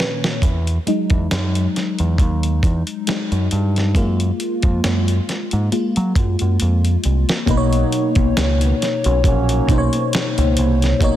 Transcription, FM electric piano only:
0, 0, Header, 1, 2, 480
1, 0, Start_track
1, 0, Key_signature, 5, "major"
1, 0, Tempo, 882353
1, 226, Time_signature, 4, 2, 24, 8
1, 6071, End_track
2, 0, Start_track
2, 0, Title_t, "FM electric piano"
2, 0, Program_c, 0, 5
2, 0, Control_c, 0, 64, 127
2, 0, Note_on_c, 0, 46, 34
2, 0, Note_on_c, 0, 51, 36
2, 0, Note_on_c, 0, 61, 40
2, 0, Note_on_c, 0, 71, 59
2, 233, Control_c, 0, 64, 0
2, 234, Note_off_c, 0, 46, 0
2, 234, Note_off_c, 0, 51, 0
2, 235, Note_off_c, 0, 61, 0
2, 237, Note_off_c, 0, 71, 0
2, 324, Control_c, 0, 64, 127
2, 472, Note_on_c, 0, 54, 46
2, 477, Note_on_c, 0, 56, 44
2, 478, Note_on_c, 0, 63, 51
2, 796, Note_off_c, 0, 54, 0
2, 799, Note_off_c, 0, 56, 0
2, 800, Note_off_c, 0, 63, 0
2, 1674, Note_on_c, 0, 54, 42
2, 1676, Note_on_c, 0, 56, 39
2, 1680, Note_on_c, 0, 63, 46
2, 1888, Note_off_c, 0, 54, 0
2, 1890, Note_off_c, 0, 56, 0
2, 1891, Note_off_c, 0, 63, 0
2, 2152, Note_on_c, 0, 56, 52
2, 2153, Control_c, 0, 64, 0
2, 2156, Note_on_c, 0, 58, 44
2, 2160, Note_on_c, 0, 65, 52
2, 2247, Control_c, 0, 64, 127
2, 3105, Note_off_c, 0, 56, 0
2, 3106, Note_off_c, 0, 58, 0
2, 3109, Note_off_c, 0, 65, 0
2, 3111, Note_on_c, 0, 56, 39
2, 3112, Note_on_c, 0, 58, 35
2, 3116, Note_on_c, 0, 65, 42
2, 3327, Note_off_c, 0, 56, 0
2, 3328, Note_off_c, 0, 58, 0
2, 3329, Note_off_c, 0, 65, 0
2, 4060, Note_on_c, 0, 47, 83
2, 4067, Note_on_c, 0, 58, 76
2, 4074, Control_c, 0, 64, 0
2, 4074, Note_on_c, 0, 63, 76
2, 4083, Note_on_c, 0, 71, 79
2, 4113, Note_off_c, 0, 71, 0
2, 4120, Note_on_c, 0, 73, 95
2, 4168, Control_c, 0, 64, 127
2, 4954, Note_off_c, 0, 47, 0
2, 4958, Note_off_c, 0, 58, 0
2, 4961, Note_off_c, 0, 63, 0
2, 4984, Note_off_c, 0, 73, 0
2, 5261, Note_on_c, 0, 47, 75
2, 5269, Note_on_c, 0, 58, 71
2, 5277, Note_on_c, 0, 63, 71
2, 5287, Note_on_c, 0, 72, 68
2, 5315, Note_off_c, 0, 72, 0
2, 5320, Note_on_c, 0, 73, 92
2, 5932, Note_off_c, 0, 47, 0
2, 5936, Note_off_c, 0, 58, 0
2, 5940, Note_off_c, 0, 63, 0
2, 5961, Note_off_c, 0, 73, 0
2, 5982, Note_on_c, 0, 47, 88
2, 5991, Note_on_c, 0, 58, 76
2, 5997, Note_on_c, 0, 63, 83
2, 6007, Note_on_c, 0, 73, 96
2, 6071, Note_off_c, 0, 47, 0
2, 6071, Note_off_c, 0, 58, 0
2, 6071, Note_off_c, 0, 63, 0
2, 6071, Note_off_c, 0, 73, 0
2, 6071, End_track
0, 0, End_of_file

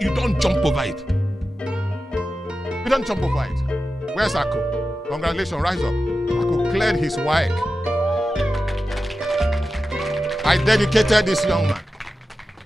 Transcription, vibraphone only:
0, 0, Header, 1, 2, 480
1, 0, Start_track
1, 0, Key_signature, -2, "major"
1, 0, Tempo, 519931
1, 49, Time_signature, 4, 2, 24, 8
1, 10835, End_track
2, 0, Start_track
2, 0, Title_t, "Vibraphone"
2, 0, Program_c, 0, 11
2, 5319, Note_on_c, 0, 65, 67
2, 5773, Note_off_c, 0, 65, 0
2, 5795, Note_on_c, 0, 65, 79
2, 6078, Note_off_c, 0, 65, 0
2, 6086, Note_on_c, 0, 67, 66
2, 6175, Note_off_c, 0, 67, 0
2, 6285, Note_on_c, 0, 65, 64
2, 6420, Note_off_c, 0, 65, 0
2, 6576, Note_on_c, 0, 67, 64
2, 6891, Note_off_c, 0, 67, 0
2, 6908, Note_on_c, 0, 69, 79
2, 7223, Note_off_c, 0, 69, 0
2, 7240, Note_on_c, 0, 70, 79
2, 7692, Note_off_c, 0, 70, 0
2, 7714, Note_on_c, 0, 67, 76
2, 8461, Note_off_c, 0, 67, 0
2, 8484, Note_on_c, 0, 71, 67
2, 8655, Note_on_c, 0, 74, 76
2, 8667, Note_off_c, 0, 71, 0
2, 9119, Note_off_c, 0, 74, 0
2, 9154, Note_on_c, 0, 71, 85
2, 9609, Note_off_c, 0, 71, 0
2, 9636, Note_on_c, 0, 67, 76
2, 9916, Note_on_c, 0, 70, 71
2, 9918, Note_off_c, 0, 67, 0
2, 10102, Note_off_c, 0, 70, 0
2, 10118, Note_on_c, 0, 72, 69
2, 10399, Note_off_c, 0, 72, 0
2, 10427, Note_on_c, 0, 70, 80
2, 10736, Note_off_c, 0, 70, 0
2, 10760, Note_on_c, 0, 69, 71
2, 10835, Note_off_c, 0, 69, 0
2, 10835, End_track
0, 0, End_of_file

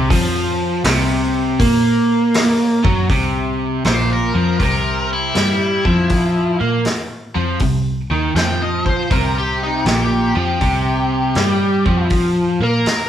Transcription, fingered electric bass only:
0, 0, Header, 1, 3, 480
1, 0, Start_track
1, 0, Tempo, 750939
1, 65, Time_signature, 4, 2, 24, 8
1, 8361, End_track
2, 0, Start_track
2, 0, Title_t, "Fingered electric bass"
2, 0, Program_c, 0, 33
2, 70, Note_on_c, 0, 41, 89
2, 519, Note_off_c, 0, 41, 0
2, 537, Note_on_c, 0, 36, 92
2, 992, Note_off_c, 0, 36, 0
2, 1021, Note_on_c, 0, 46, 95
2, 1791, Note_off_c, 0, 46, 0
2, 1820, Note_on_c, 0, 42, 97
2, 1968, Note_off_c, 0, 42, 0
2, 1981, Note_on_c, 0, 36, 81
2, 2432, Note_off_c, 0, 36, 0
2, 2461, Note_on_c, 0, 34, 85
2, 2755, Note_off_c, 0, 34, 0
2, 2779, Note_on_c, 0, 41, 81
2, 2927, Note_off_c, 0, 41, 0
2, 2940, Note_on_c, 0, 36, 81
2, 3392, Note_off_c, 0, 36, 0
2, 3422, Note_on_c, 0, 43, 79
2, 3716, Note_off_c, 0, 43, 0
2, 3743, Note_on_c, 0, 41, 85
2, 4194, Note_off_c, 0, 41, 0
2, 4222, Note_on_c, 0, 46, 80
2, 4368, Note_off_c, 0, 46, 0
2, 4701, Note_on_c, 0, 41, 77
2, 4848, Note_off_c, 0, 41, 0
2, 4862, Note_on_c, 0, 36, 70
2, 5156, Note_off_c, 0, 36, 0
2, 5176, Note_on_c, 0, 39, 86
2, 5326, Note_off_c, 0, 39, 0
2, 5336, Note_on_c, 0, 41, 84
2, 5791, Note_off_c, 0, 41, 0
2, 5823, Note_on_c, 0, 36, 79
2, 6275, Note_off_c, 0, 36, 0
2, 6296, Note_on_c, 0, 34, 85
2, 6594, Note_off_c, 0, 34, 0
2, 6620, Note_on_c, 0, 41, 80
2, 6768, Note_off_c, 0, 41, 0
2, 6781, Note_on_c, 0, 36, 86
2, 7235, Note_off_c, 0, 36, 0
2, 7258, Note_on_c, 0, 43, 87
2, 7555, Note_off_c, 0, 43, 0
2, 7582, Note_on_c, 0, 41, 86
2, 8035, Note_off_c, 0, 41, 0
2, 8053, Note_on_c, 0, 46, 80
2, 8206, Note_off_c, 0, 46, 0
2, 8361, End_track
3, 0, Start_track
3, 0, Title_t, "Muted fingered electric bass strokes"
3, 4385, Note_on_c, 9, 29, 36
3, 4449, Note_off_c, 9, 29, 0
3, 8215, Note_on_c, 9, 29, 37
3, 8279, Note_off_c, 9, 29, 0
3, 8361, End_track
0, 0, End_of_file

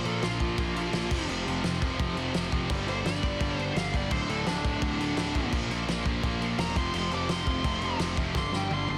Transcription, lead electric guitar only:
0, 0, Header, 1, 2, 480
1, 0, Start_track
1, 0, Tempo, 353149
1, 1753, Time_signature, 4, 2, 24, 8
1, 12204, End_track
2, 0, Start_track
2, 0, Title_t, "Lead electric guitar"
2, 0, Program_c, 0, 29
2, 78, Note_on_c, 0, 69, 80
2, 307, Note_off_c, 0, 69, 0
2, 320, Note_on_c, 0, 65, 104
2, 1715, Note_off_c, 0, 65, 0
2, 3930, Note_on_c, 0, 72, 96
2, 4156, Note_off_c, 0, 72, 0
2, 4167, Note_on_c, 0, 74, 92
2, 4874, Note_off_c, 0, 74, 0
2, 4874, Note_on_c, 0, 72, 92
2, 5093, Note_off_c, 0, 72, 0
2, 5132, Note_on_c, 0, 77, 93
2, 5382, Note_off_c, 0, 77, 0
2, 5382, Note_on_c, 0, 74, 78
2, 5601, Note_off_c, 0, 74, 0
2, 5601, Note_on_c, 0, 72, 84
2, 5831, Note_off_c, 0, 72, 0
2, 5834, Note_on_c, 0, 69, 99
2, 6067, Note_off_c, 0, 69, 0
2, 6071, Note_on_c, 0, 62, 102
2, 7470, Note_off_c, 0, 62, 0
2, 8963, Note_on_c, 0, 82, 116
2, 9191, Note_off_c, 0, 82, 0
2, 9212, Note_on_c, 0, 84, 93
2, 9668, Note_off_c, 0, 84, 0
2, 9712, Note_on_c, 0, 86, 102
2, 9927, Note_off_c, 0, 86, 0
2, 9927, Note_on_c, 0, 84, 108
2, 10851, Note_off_c, 0, 84, 0
2, 11388, Note_on_c, 0, 84, 100
2, 11603, Note_off_c, 0, 84, 0
2, 11636, Note_on_c, 0, 79, 91
2, 11848, Note_off_c, 0, 79, 0
2, 11872, Note_on_c, 0, 84, 95
2, 12086, Note_off_c, 0, 84, 0
2, 12108, Note_on_c, 0, 84, 99
2, 12204, Note_off_c, 0, 84, 0
2, 12204, End_track
0, 0, End_of_file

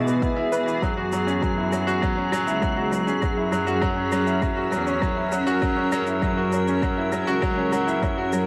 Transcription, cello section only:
0, 0, Header, 1, 2, 480
1, 0, Start_track
1, 0, Tempo, 600000
1, 657, Time_signature, 4, 2, 24, 8
1, 6774, End_track
2, 0, Start_track
2, 0, Title_t, "Cello section"
2, 0, Program_c, 0, 48
2, 0, Note_on_c, 0, 47, 93
2, 109, Note_off_c, 0, 47, 0
2, 660, Note_on_c, 0, 42, 92
2, 1924, Note_off_c, 0, 42, 0
2, 1977, Note_on_c, 0, 37, 93
2, 2523, Note_off_c, 0, 37, 0
2, 2580, Note_on_c, 0, 42, 103
2, 3724, Note_off_c, 0, 42, 0
2, 3778, Note_on_c, 0, 40, 102
2, 3949, Note_off_c, 0, 40, 0
2, 4497, Note_on_c, 0, 42, 106
2, 5763, Note_off_c, 0, 42, 0
2, 5817, Note_on_c, 0, 37, 93
2, 6363, Note_off_c, 0, 37, 0
2, 6421, Note_on_c, 0, 42, 96
2, 6774, Note_off_c, 0, 42, 0
2, 6774, End_track
0, 0, End_of_file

